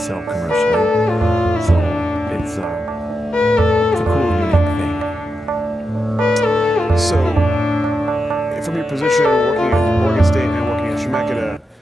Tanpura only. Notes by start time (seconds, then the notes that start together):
Already playing: D2 A2 D3
0.31 D2
0.93 A2
1.55 D3
2.16 D3
2.77 D2
3.40 A2
4.02 D3
4.64 D3
5.26 D2
5.87 A2
6.47 D3
7.10 D3
7.36 A2
7.99 D3
8.59 D3
9.21 D2
9.84 A2
10.44 D3
11.07 D3